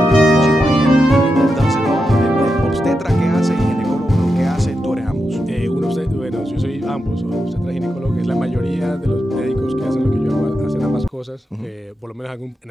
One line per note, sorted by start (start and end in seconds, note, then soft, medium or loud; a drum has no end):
0.00 0.60 A#3 medium
0.00 0.10 D#4 loud
0.00 0.11 D#5 loud
0.09 0.52 D#2 medium
0.09 0.62 D#4 loud
0.09 0.56 G4 loud
0.09 0.58 D#5 loud
0.09 concert bass drum medium
0.09 snare medium
0.35 0.44 G3 medium
0.35 0.44 C4 medium
0.48 snare medium
0.59 1.02 D#2 medium
0.59 1.10 C4 medium
0.59 0.87 D4 medium
0.59 0.83 F4 medium
0.59 0.85 D5 loud
0.59 concert bass drum medium
0.85 0.94 G3 medium
0.85 1.09 C4 medium
0.85 0.95 C4 medium
0.85 1.10 D#4 medium
0.85 1.11 C5 loud
1.09 1.52 E2 medium
1.09 1.56 C#4 medium
1.09 1.36 C#4 medium
1.09 1.33 E4 medium
1.09 1.35 C#5 loud
1.09 concert bass drum medium
1.09 snare medium
1.09 crash soft
1.34 1.44 G3 medium
1.34 1.44 A#3 medium
1.34 1.49 C4 medium
1.34 1.44 C#4 medium
1.34 1.46 E4 medium
1.34 1.48 C5 medium
1.34 snare medium
1.46 1.60 A#3 medium
1.46 1.59 C#4 medium
1.46 1.54 A#4 medium
1.46 snare medium
1.59 2.01 E2 medium
1.59 1.72 A3 medium
1.59 1.84 C4 medium
1.59 2.59 C4 medium
1.59 1.83 A4 medium
1.59 concert bass drum medium
1.59 snare medium
1.84 1.93 G3 medium
1.84 1.96 G3 medium
1.84 1.90 A#3 medium
1.84 1.93 A#3 medium
1.84 1.93 C#4 medium
1.84 1.97 G4 medium
1.84 snare medium
1.96 2.08 A3 medium
1.96 2.02 C4 medium
1.96 2.11 A4 medium
2.09 2.51 E2 medium
2.09 2.80 G3 medium
2.09 2.80 A#3 medium
2.09 2.84 G4 loud
2.09 concert bass drum medium
2.09 snare medium
2.34 2.43 G3 medium
2.34 2.43 A#3 medium
2.34 2.43 C#4 medium
2.46 snare soft
2.58 2.97 E2 medium
2.58 2.95 A#3 medium
2.58 concert bass drum medium
2.83 2.93 G3 soft
2.83 2.93 A#3 soft
2.83 2.95 A#3 medium
2.83 2.93 C#4 medium
2.83 2.96 C#4 medium
2.83 2.96 A#4 medium
3.08 3.51 F2 medium
3.08 4.54 A3 medium
3.08 3.51 A3 medium
3.08 4.54 C4 medium
3.08 4.54 A4 medium
3.08 concert bass drum medium
3.08 snare medium
3.33 3.42 F3 soft
3.33 3.42 C4 medium
3.33 snare soft
3.46 snare soft
3.59 4.00 C2 medium
3.59 3.70 C4 medium
3.59 concert bass drum medium
3.59 snare medium
3.83 3.93 F3 soft
3.83 3.93 C4 soft
3.83 3.95 D4 medium
3.83 snare soft
4.08 4.50 F2 medium
4.08 4.55 C4 medium
4.08 concert bass drum medium
4.08 snare medium
4.33 4.42 F3 soft
4.33 4.42 C4 soft
4.58 5.00 C2 medium
4.58 5.04 C4 medium
4.58 concert bass drum medium
4.58 snare medium
4.83 4.92 F3 soft
4.83 4.92 C4 soft
5.07 5.49 A#1 soft
5.07 5.35 G3 medium
5.07 concert bass drum medium
5.32 5.59 A3 soft
5.32 5.42 A#3 soft
5.32 5.42 D4 soft
5.32 5.41 F4 soft
5.32 5.42 F5 soft
5.32 snare soft
5.56 5.99 F2 soft
5.56 5.82 A#3 medium
5.56 6.03 G4 soft
5.56 concert bass drum medium
5.82 5.94 A#3 medium
5.82 5.91 A#3 soft
5.82 5.92 D4 soft
5.82 5.92 F4 soft
5.82 5.91 F5 soft
5.82 snare soft
6.06 6.49 C2 soft
6.06 6.18 D#4 medium
6.06 8.06 F4 soft
6.06 concert bass drum medium
6.31 6.41 A3 soft
6.31 6.41 C4 soft
6.31 6.55 D4 medium
6.31 6.41 F4 soft
6.31 6.40 F5 soft
6.31 snare soft
6.56 6.99 C2 soft
6.56 6.69 C4 medium
6.56 concert bass drum medium
6.81 6.91 A3 soft
6.81 6.93 A3 medium
6.81 6.91 C4 soft
6.81 6.91 F4 soft
6.81 6.90 F5 soft
6.81 snare soft
7.06 7.48 A#1 soft
7.06 7.18 A#3 medium
7.06 concert bass drum medium
7.31 7.43 G3 soft
7.31 7.40 A#3 soft
7.31 7.40 D4 soft
7.31 7.40 F4 soft
7.31 7.41 F5 soft
7.31 snare soft
7.56 7.98 F2 soft
7.56 8.77 F3 soft
7.56 concert bass drum medium
7.80 7.90 A#3 soft
7.80 7.90 D4 soft
7.80 7.90 F4 soft
7.80 7.91 F5 soft
7.80 snare soft
8.05 8.48 A#1 soft
8.05 8.53 F4 soft
8.05 concert bass drum medium
8.30 8.40 A#3 soft
8.30 8.40 D4 soft
8.30 8.40 F4 soft
8.30 8.41 F5 soft
8.30 snare soft
8.54 8.93 F2 soft
8.54 9.02 A#4 soft
8.54 concert bass drum medium
8.80 8.90 A#3 soft
8.80 8.90 D4 soft
8.80 8.90 F4 soft
8.80 8.90 F5 soft
8.80 snare soft
9.05 9.47 C2 soft
9.05 9.17 G3 medium
9.05 11.01 G4 medium
9.05 concert bass drum medium
9.30 9.40 G3 soft
9.30 9.57 A#3 medium
9.30 9.40 C4 soft
9.30 9.40 D#4 soft
9.30 9.40 C5 soft
9.30 snare soft
9.55 9.97 G1 soft
9.55 9.80 C4 medium
9.55 concert bass drum medium
9.79 9.90 G3 soft
9.79 10.08 C4 medium
9.79 9.90 C4 soft
9.79 9.90 D#4 soft
9.79 9.89 C5 soft
9.79 snare soft
10.05 10.47 D2 soft
10.05 10.32 F4 medium
10.05 concert bass drum medium
10.29 10.39 G3 soft
10.29 10.39 B3 soft
10.29 10.39 D4 soft
10.29 10.56 D#4 medium
10.29 10.40 G4 soft
10.29 snare soft
10.54 10.97 D2 medium
10.54 10.82 D4 medium
10.54 concert bass drum medium
10.79 10.89 G3 soft
10.79 11.04 B3 medium
10.79 10.89 B3 soft
10.79 10.89 D4 soft
10.79 10.89 G4 soft
10.79 snare soft
11.04 11.08 C4 medium
11.04 concert bass drum medium